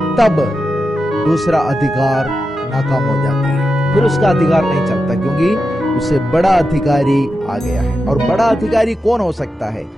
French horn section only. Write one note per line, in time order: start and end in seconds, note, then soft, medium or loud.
0.00 0.55 D#3 medium
0.53 2.69 G#3 medium
2.86 4.00 C#4 medium
4.02 5.21 F#3 medium
5.21 5.74 B3 soft
5.81 6.23 D#4 medium
6.28 6.34 B3 soft
6.42 6.48 C#4 soft
6.56 7.00 D#4 soft
7.00 7.45 G#4 medium
7.47 7.61 F#4 soft
8.17 8.33 F#4 soft
8.17 8.34 D#5 soft